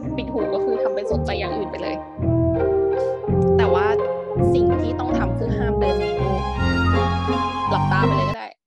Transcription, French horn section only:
0.05 0.40 D#4 medium
0.41 0.77 G4 soft
0.77 1.04 C5 medium
1.05 1.14 A4 medium
1.14 1.31 G4 medium
1.31 1.49 F4 medium
1.50 1.85 D#4 soft
2.23 2.56 E4 medium
2.59 2.94 G4 medium
2.94 3.21 C5 medium
3.22 3.26 G#4 medium
3.30 3.65 G4 medium
3.65 4.01 G#4 medium
4.01 4.13 C5 medium
4.30 4.34 G#4 medium
4.37 4.73 F4 medium
4.75 5.10 D#4 medium
5.11 5.23 C#4 medium
5.40 5.44 A#3 soft
5.48 6.20 G#3 medium

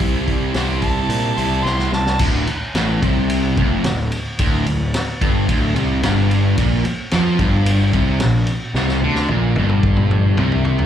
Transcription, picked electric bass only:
0.00 0.22 C2 medium
0.28 0.50 C2 medium
0.55 0.98 C2 medium
1.09 1.31 A#2 medium
1.38 1.60 C2 medium
1.66 1.87 C2 medium
1.93 2.15 C2 medium
2.20 2.46 D1 medium
2.48 muted picked electric bass stroke soft
2.75 3.00 A1 medium
3.02 3.53 C2 medium
3.57 3.82 F1 loud
3.85 4.10 D1 medium
4.39 4.65 D1 medium
4.68 4.92 D1 medium
5.22 5.47 G1 medium
5.49 5.74 D1 medium
5.76 6.01 C2 loud
6.03 6.54 G1 loud
6.58 6.83 A#1 medium
6.87 muted picked electric bass stroke soft
7.14 7.38 F2 medium
7.40 7.90 G1 medium
7.93 8.19 C2 loud
8.21 8.46 A#1 medium
8.74 9.00 C2 medium
9.02 9.27 D2 medium
9.29 9.54 A#1 medium
9.55 10.34 G1 medium
10.37 10.86 C2 medium

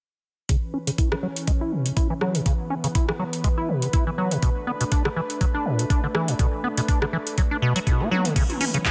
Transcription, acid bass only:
0.49 0.57 C#3 medium
0.74 0.78 C#4 medium
0.87 0.91 C#3 medium
0.98 1.09 E4 medium
1.12 1.16 E3 medium
1.23 1.27 F#3 medium
1.47 1.52 G#3 medium
1.61 1.74 E4 medium
1.72 1.87 B2 medium
1.86 1.92 C#3 medium
1.97 2.08 E4 medium
2.10 2.14 E3 medium
2.21 2.36 F#3 medium
2.35 2.41 B2 loud
2.46 2.53 C#3 medium
2.70 2.75 C#4 medium
2.84 2.88 C#3 medium
2.95 3.06 E4 medium
3.09 3.12 E3 medium
3.19 3.24 F#3 medium
3.44 3.49 G#3 medium
3.58 3.70 E4 medium
3.69 3.84 B2 medium
3.82 3.88 C#3 medium
3.93 4.05 E4 medium
4.07 4.11 E3 medium
4.18 4.33 F#3 medium
4.31 4.38 B2 loud
4.42 4.50 B2 medium
4.67 4.72 B3 medium
4.81 4.84 B2 medium
4.92 5.03 D4 medium
5.05 5.09 D3 medium
5.16 5.21 E3 medium
5.41 5.45 F#3 medium
5.54 5.67 D4 medium
5.65 5.80 A2 medium
5.79 5.85 B2 medium
5.90 6.01 D4 medium
6.04 6.07 D3 medium
6.15 6.30 E3 medium
6.28 6.34 A2 loud
6.39 6.47 B2 medium
6.64 6.68 B3 medium
6.77 6.81 B2 medium
6.88 7.00 D4 medium
7.02 7.06 D3 medium
7.13 7.18 E3 medium
7.38 7.42 F#3 medium
7.51 7.57 D4 medium
7.62 7.73 B2 loud
7.76 7.79 F#3 medium
7.87 8.02 B2 medium
8.00 8.10 B3 loud
8.11 8.27 F#3 loud
8.25 8.34 D3 medium
8.36 8.43 C#3 medium
8.61 8.65 C#4 medium
8.74 8.78 C#3 medium
8.85 8.91 E4 medium

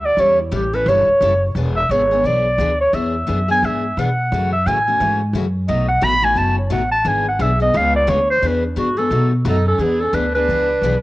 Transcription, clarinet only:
0.05 0.22 D5 medium
0.20 0.40 C#5 medium
0.41 0.56 E4 medium
0.55 0.76 G4 medium
0.75 0.90 B4 loud
0.88 1.42 C#5 medium
1.77 1.93 E5 loud
1.91 2.28 C#5 medium
2.27 2.80 D5 loud
2.81 2.96 C#5 medium
2.94 3.48 E5 medium
3.51 3.66 G#5 loud
3.65 4.00 E5 medium
3.99 4.51 F#5 medium
4.52 4.68 E5 loud
4.66 5.20 G#5 medium
5.69 5.87 D#5 medium
5.88 6.05 F#5 loud
6.04 6.26 B5 loud
6.25 6.39 G#5 loud
6.38 6.58 A5 loud
6.59 6.73 C#5 medium
6.72 6.91 F#5 medium
6.91 7.09 A5 loud
7.08 7.27 G#5 medium
7.28 7.43 F#5 medium
7.42 7.61 E5 medium
7.62 7.79 D#5 loud
7.77 7.95 F5 loud
7.96 8.11 D5 loud
8.10 8.29 C#5 medium
8.30 8.48 C5 loud
8.47 8.65 B4 medium
8.66 8.79 D4 medium
8.78 9.00 F#4 medium
8.98 9.32 A4 medium
9.49 9.66 A4 medium
9.68 9.82 A4 medium
9.80 10.02 G#4 medium
10.00 10.16 A4 medium
10.14 10.34 B4 medium
10.35 11.02 B4 medium

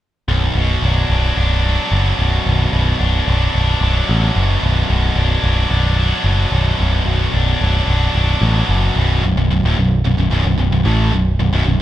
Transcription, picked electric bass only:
0.28 0.48 B0 medium
0.55 0.75 B0 medium
0.82 1.02 B0 medium
1.10 1.30 B0 medium
1.37 1.77 B0 medium
1.92 2.11 F#1 medium
2.19 2.39 B0 medium
2.46 2.66 B0 medium
2.73 2.93 B0 medium
3.00 3.20 B0 medium
3.28 3.47 B0 medium
3.55 3.75 B0 medium
3.81 4.01 B0 medium
4.09 4.29 A1 medium
4.36 4.56 F#1 medium
4.63 4.83 B0 medium
4.90 5.10 B0 medium
5.16 5.36 B0 medium
5.43 5.64 B0 medium
5.71 6.11 B0 medium
6.24 6.45 F#1 medium
6.52 6.72 B0 medium
6.80 7.00 B0 medium
7.05 7.26 B0 medium
7.34 7.54 B0 medium
7.61 7.81 B0 medium
7.88 8.08 B0 medium
8.15 8.35 B0 medium
8.41 8.61 A1 medium
8.69 8.89 F#1 medium
8.96 9.21 B0 medium
9.23 9.35 B0 medium
9.36 9.49 B0 medium
9.50 9.63 B0 medium
9.64 9.76 D1 medium
9.76 10.02 B0 medium
10.04 10.16 B0 medium
10.17 10.30 B0 medium
10.30 10.43 B0 medium
10.44 10.57 B0 medium
10.58 10.70 B0 medium
10.72 10.84 B0 medium
10.86 11.11 A1 medium
11.13 11.38 B0 medium
11.39 11.52 B0 medium
11.53 11.65 B0 loud
11.66 11.78 B0 medium
11.79 11.82 B0 medium

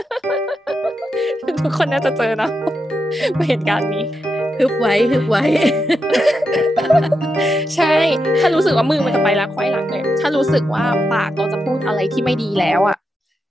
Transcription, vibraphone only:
0.24 0.43 D5 medium
0.68 0.87 D#5 medium
0.98 1.17 C5 medium
1.13 1.32 A#4 medium
1.87 2.06 F5 medium
2.02 2.21 D5 medium
2.46 2.65 D#5 medium
2.75 2.95 C5 soft
2.90 3.10 A#4 medium
3.65 3.84 F5 medium
3.79 3.99 D5 medium
4.23 4.43 D#5 medium
4.53 4.73 C5 medium
4.68 4.88 A#4 medium
4.98 5.18 G4 medium
5.42 5.62 F5 medium
5.57 5.77 D5 medium
6.02 6.22 D#5 medium
6.31 6.51 C5 medium
6.46 6.66 A#4 medium
6.76 6.96 G4 medium
7.21 7.40 F5 medium
7.35 7.55 D5 medium
7.80 8.00 D#5 medium
8.10 8.30 C5 medium
8.25 8.44 A#4 medium
8.55 8.74 G4 medium
9.00 9.19 F5 medium
9.14 9.34 D5 medium
9.58 9.78 D#5 medium
9.89 10.08 C5 medium
10.04 10.23 A#4 medium
10.34 10.53 G4 medium
10.78 10.97 F5 medium
10.92 11.12 D5 medium
11.37 11.56 D#5 medium
11.66 11.86 C5 medium
11.81 12.01 A#4 medium
12.11 12.31 G4 medium
12.55 12.75 F5 medium
12.70 12.90 D5 medium

